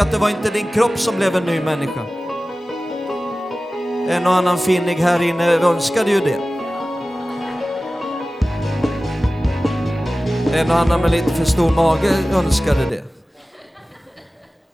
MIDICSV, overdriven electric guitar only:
0, 0, Header, 1, 2, 480
1, 0, Start_track
1, 0, Key_signature, 5, "minor"
1, 0, Tempo, 409836
1, 258, Time_signature, 4, 2, 24, 8
1, 15107, End_track
2, 0, Start_track
2, 0, Title_t, "Overdriven electric guitar"
2, 0, Program_c, 0, 29
2, 3, Note_on_c, 0, 66, 61
2, 25, Note_on_c, 0, 61, 55
2, 38, Note_on_c, 0, 58, 46
2, 245, Note_on_c, 0, 49, 70
2, 251, Note_off_c, 0, 66, 0
2, 253, Note_off_c, 0, 58, 0
2, 258, Note_on_c, 0, 56, 67
2, 260, Note_off_c, 0, 61, 0
2, 265, Note_on_c, 0, 59, 71
2, 276, Note_on_c, 0, 64, 75
2, 480, Note_off_c, 0, 64, 0
2, 493, Note_off_c, 0, 49, 0
2, 494, Note_on_c, 0, 64, 55
2, 496, Note_off_c, 0, 59, 0
2, 499, Note_off_c, 0, 56, 0
2, 510, Note_on_c, 0, 59, 44
2, 531, Note_on_c, 0, 56, 42
2, 729, Note_off_c, 0, 56, 0
2, 729, Note_on_c, 0, 49, 70
2, 735, Note_off_c, 0, 59, 0
2, 738, Note_off_c, 0, 64, 0
2, 743, Note_on_c, 0, 56, 78
2, 749, Note_on_c, 0, 59, 87
2, 760, Note_on_c, 0, 64, 82
2, 961, Note_off_c, 0, 64, 0
2, 975, Note_on_c, 0, 64, 53
2, 976, Note_off_c, 0, 49, 0
2, 981, Note_off_c, 0, 59, 0
2, 983, Note_off_c, 0, 56, 0
2, 995, Note_on_c, 0, 59, 44
2, 1010, Note_on_c, 0, 56, 46
2, 1211, Note_on_c, 0, 49, 54
2, 1219, Note_off_c, 0, 64, 0
2, 1223, Note_off_c, 0, 56, 0
2, 1228, Note_on_c, 0, 52, 54
2, 1229, Note_off_c, 0, 59, 0
2, 1241, Note_on_c, 0, 58, 59
2, 1252, Note_on_c, 0, 64, 68
2, 1678, Note_off_c, 0, 49, 0
2, 1683, Note_on_c, 0, 42, 69
2, 1685, Note_off_c, 0, 52, 0
2, 1689, Note_off_c, 0, 58, 0
2, 1692, Note_off_c, 0, 64, 0
2, 1693, Note_on_c, 0, 49, 83
2, 1699, Note_on_c, 0, 52, 86
2, 1703, Note_on_c, 0, 58, 86
2, 1706, Note_on_c, 0, 64, 82
2, 1917, Note_off_c, 0, 64, 0
2, 1931, Note_on_c, 0, 64, 64
2, 1934, Note_off_c, 0, 42, 0
2, 1937, Note_off_c, 0, 58, 0
2, 1939, Note_off_c, 0, 49, 0
2, 1943, Note_off_c, 0, 52, 0
2, 1951, Note_on_c, 0, 58, 65
2, 1966, Note_on_c, 0, 52, 51
2, 2179, Note_off_c, 0, 64, 0
2, 2189, Note_off_c, 0, 58, 0
2, 2196, Note_off_c, 0, 52, 0
2, 9852, Note_on_c, 0, 44, 76
2, 9858, Note_on_c, 0, 51, 80
2, 9860, Note_on_c, 0, 54, 83
2, 9869, Note_on_c, 0, 59, 78
2, 9876, Note_on_c, 0, 63, 87
2, 10075, Note_off_c, 0, 63, 0
2, 10089, Note_on_c, 0, 63, 54
2, 10095, Note_off_c, 0, 59, 0
2, 10098, Note_off_c, 0, 44, 0
2, 10101, Note_off_c, 0, 51, 0
2, 10102, Note_off_c, 0, 54, 0
2, 10109, Note_on_c, 0, 59, 45
2, 10128, Note_on_c, 0, 54, 42
2, 10328, Note_off_c, 0, 54, 0
2, 10329, Note_on_c, 0, 51, 67
2, 10336, Note_off_c, 0, 63, 0
2, 10338, Note_off_c, 0, 59, 0
2, 10342, Note_on_c, 0, 54, 65
2, 10352, Note_on_c, 0, 59, 72
2, 10370, Note_on_c, 0, 63, 71
2, 10548, Note_off_c, 0, 63, 0
2, 10562, Note_on_c, 0, 63, 59
2, 10568, Note_off_c, 0, 59, 0
2, 10575, Note_off_c, 0, 51, 0
2, 10582, Note_off_c, 0, 54, 0
2, 10582, Note_on_c, 0, 59, 49
2, 10597, Note_on_c, 0, 54, 46
2, 11034, Note_off_c, 0, 63, 0
2, 11039, Note_on_c, 0, 63, 62
2, 11056, Note_off_c, 0, 59, 0
2, 11061, Note_on_c, 0, 59, 54
2, 11070, Note_off_c, 0, 54, 0
2, 11075, Note_on_c, 0, 54, 47
2, 11278, Note_off_c, 0, 54, 0
2, 11278, Note_on_c, 0, 51, 59
2, 11290, Note_off_c, 0, 63, 0
2, 11292, Note_on_c, 0, 54, 62
2, 11293, Note_off_c, 0, 59, 0
2, 11307, Note_on_c, 0, 59, 68
2, 11315, Note_on_c, 0, 63, 73
2, 11757, Note_off_c, 0, 51, 0
2, 11760, Note_off_c, 0, 54, 0
2, 11761, Note_on_c, 0, 47, 82
2, 11774, Note_on_c, 0, 54, 80
2, 11777, Note_off_c, 0, 59, 0
2, 11781, Note_off_c, 0, 63, 0
2, 11782, Note_on_c, 0, 58, 77
2, 11795, Note_on_c, 0, 63, 86
2, 11997, Note_off_c, 0, 63, 0
2, 12010, Note_off_c, 0, 47, 0
2, 12011, Note_on_c, 0, 63, 56
2, 12016, Note_off_c, 0, 54, 0
2, 12020, Note_off_c, 0, 58, 0
2, 12032, Note_on_c, 0, 58, 48
2, 12047, Note_on_c, 0, 54, 50
2, 12233, Note_on_c, 0, 47, 63
2, 12243, Note_off_c, 0, 54, 0
2, 12249, Note_off_c, 0, 58, 0
2, 12254, Note_off_c, 0, 63, 0
2, 12258, Note_on_c, 0, 54, 67
2, 12263, Note_on_c, 0, 58, 74
2, 12278, Note_on_c, 0, 63, 75
2, 12470, Note_off_c, 0, 63, 0
2, 12485, Note_off_c, 0, 47, 0
2, 12485, Note_on_c, 0, 63, 52
2, 12491, Note_off_c, 0, 58, 0
2, 12498, Note_off_c, 0, 54, 0
2, 12505, Note_on_c, 0, 58, 57
2, 12526, Note_on_c, 0, 54, 48
2, 12953, Note_off_c, 0, 63, 0
2, 12967, Note_on_c, 0, 63, 58
2, 12971, Note_off_c, 0, 58, 0
2, 12985, Note_on_c, 0, 58, 53
2, 12991, Note_off_c, 0, 54, 0
2, 13003, Note_on_c, 0, 54, 47
2, 13192, Note_off_c, 0, 54, 0
2, 13193, Note_on_c, 0, 47, 62
2, 13204, Note_off_c, 0, 58, 0
2, 13206, Note_on_c, 0, 54, 62
2, 13211, Note_off_c, 0, 63, 0
2, 13218, Note_on_c, 0, 58, 73
2, 13232, Note_on_c, 0, 63, 72
2, 13674, Note_off_c, 0, 47, 0
2, 13679, Note_on_c, 0, 49, 78
2, 13686, Note_off_c, 0, 54, 0
2, 13690, Note_on_c, 0, 56, 84
2, 13695, Note_off_c, 0, 58, 0
2, 13699, Note_on_c, 0, 61, 85
2, 13703, Note_off_c, 0, 63, 0
2, 13709, Note_on_c, 0, 64, 90
2, 13902, Note_off_c, 0, 64, 0
2, 13916, Note_on_c, 0, 64, 61
2, 13924, Note_off_c, 0, 61, 0
2, 13926, Note_off_c, 0, 49, 0
2, 13932, Note_off_c, 0, 56, 0
2, 13938, Note_on_c, 0, 61, 50
2, 13954, Note_on_c, 0, 56, 45
2, 14156, Note_off_c, 0, 56, 0
2, 14157, Note_on_c, 0, 49, 68
2, 14165, Note_off_c, 0, 64, 0
2, 14170, Note_on_c, 0, 56, 65
2, 14171, Note_off_c, 0, 61, 0
2, 14185, Note_on_c, 0, 61, 78
2, 14193, Note_on_c, 0, 64, 68
2, 14392, Note_off_c, 0, 64, 0
2, 14405, Note_off_c, 0, 49, 0
2, 14406, Note_on_c, 0, 64, 53
2, 14412, Note_off_c, 0, 56, 0
2, 14413, Note_off_c, 0, 61, 0
2, 14427, Note_on_c, 0, 61, 47
2, 14445, Note_on_c, 0, 56, 47
2, 14878, Note_off_c, 0, 64, 0
2, 14892, Note_on_c, 0, 64, 57
2, 14894, Note_off_c, 0, 61, 0
2, 14908, Note_on_c, 0, 61, 58
2, 14918, Note_off_c, 0, 56, 0
2, 14923, Note_on_c, 0, 56, 47
2, 15107, Note_off_c, 0, 56, 0
2, 15107, Note_off_c, 0, 61, 0
2, 15107, Note_off_c, 0, 64, 0
2, 15107, End_track
0, 0, End_of_file